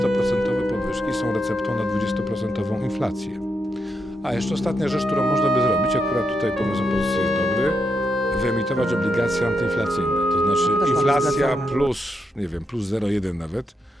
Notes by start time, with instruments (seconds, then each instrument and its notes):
Already playing: grand piano C2 G3, clarinet B4
0.12 grand piano G4
0.42 grand piano D#4
0.72 grand piano G4, clarinet C5
1.01 grand piano D#4
1.31 grand piano G4
1.60 grand piano G3
1.90 grand piano G2
2.21 grand piano G3
2.50 grand piano G4
2.81 grand piano D#4
3.10 grand piano G4
3.40 grand piano D#4
3.71 grand piano G4
4.01 grand piano G3
4.31 grand piano C2
4.61 grand piano G3
4.89 grand piano G4, clarinet D#5
5.18 grand piano D#4
5.46 grand piano G4
5.74 grand piano D#4
6.01 grand piano G4, clarinet D5
6.30 grand piano G3
6.56 grand piano C2, clarinet C#5
6.87 grand piano G3
7.14 grand piano A#4
7.42 grand piano G4
7.68 grand piano A#4, clarinet C5
7.96 grand piano G4
8.23 grand piano A#4
8.50 grand piano G3
8.76 grand piano F2, clarinet A#4
9.04 grand piano G#3
9.31 grand piano G#4
9.58 grand piano C4
9.84 clarinet G#4, grand piano G#4
10.10 grand piano C4
10.38 grand piano G#4
10.65 grand piano G#3
10.92 grand piano C3
11.18 grand piano G#3
11.46 grand piano G#4
11.71 grand piano C4